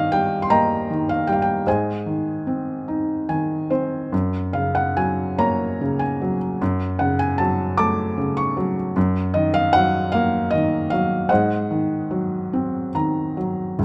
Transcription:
felt piano
Already playing: G2 D#3 D#5 F5
0.12 G3 G5
0.42 C6
0.50 A#3 D#5 G5 A#5
0.90 D#3
1.09 F5
1.27 G3 G5
1.32 F5
1.42 G5
1.67 G#2 C5 D#5 G#5
2.06 D#3
2.47 C4
2.88 D#4
3.29 D#3 G#5
3.70 C4 C5
4.12 F#2
4.53 C#3 F5
4.75 F#5
4.97 F#3 G#5
5.38 A#3 C#5 A#5
5.81 C#3
5.99 G#5
6.22 F#3
6.62 F#2
6.99 C#3 F#5
7.19 G#5
7.38 F#3 A5
7.77 A3 A5 D6
8.18 C#3
8.37 C#6
8.57 F#3
8.96 F#2
9.34 D#3 D#5
9.54 F5
9.73 F#3 F#5
10.12 A#3 F5
10.51 D#3 D#5
10.90 F#3 F5
11.29 G#2 C5 D#5 F#5
11.71 D#3
12.11 F#3
12.53 C4
12.95 D#3 A#5
13.37 F#3
13.79 C#2

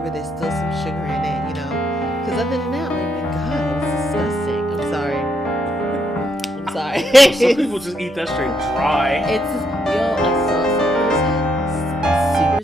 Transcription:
grand piano
Already playing: D#2 A#3 C4 D#4 G4 D#5 G5 A#5
0.13 D#5
0.42 D#2 G3
0.79 G4
1.09 C4 C5 G5
1.43 F2
1.71 A#3 G#4
2.02 C4 C5 F5
2.32 F2 B3
2.63 G4
2.90 D#4 D5 G5
3.24 D#2
3.51 D4 G4
3.82 D#4 C5 G5
4.14 F2 G#3
4.48 G#4
4.79 D4 D5
5.11 C4 C6
5.45 A#3 G#5
5.80 G#3 D5
6.16 G2 G3
6.55 G4
6.91 C5 D5
7.25 G2
7.60 G4
7.95 B4 D5
8.27 C2 G4 C5 D#5
8.45 D#4
8.59 C4 G5
8.76 G3 D#5
8.92 D#4 F5
9.10 C4
9.23 G3 G4 C5 D#5
9.42 G2
9.58 F2
9.73 G3
9.86 D#4 D5
10.04 C4
10.17 F1 F2 F4 G#4 C5
10.35 D#4
10.48 C4 D#5
10.64 G#3 C5
10.79 D#4 D5
10.95 C4 A#4
11.10 D#2 D#4 G4 C5
11.28 D#4
11.44 C4
11.58 G3
11.74 D#4
11.90 C4
12.03 F1 F2 D5 F5 G#5
12.21 D4
12.35 C4 G5
12.52 G#4

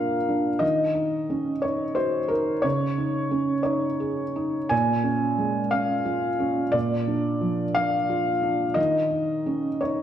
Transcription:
felt piano
Already playing: A#2 A#3 D4 F4 A#4 F5
0.29 D4
0.59 D#3 D#5
0.95 D#4
1.30 C#4
1.62 D#4 C#5
1.95 F#4 C5
2.28 D#4 A#4
2.62 C#3 C#5
2.98 D#4
3.31 C#4
3.63 D#4 C#5
4.00 G#4
4.36 D#4
4.69 A#2 G#5
5.04 C#4
5.38 G#3
5.71 C#4 F5
6.05 F4
6.40 C#4
6.72 A#2 D5
7.08 D4
7.41 F3
7.75 D4 F5
8.10 F4
8.43 D4
8.74 D#3 D#5
9.10 D#4
9.46 C#4
9.81 D#4 C#5

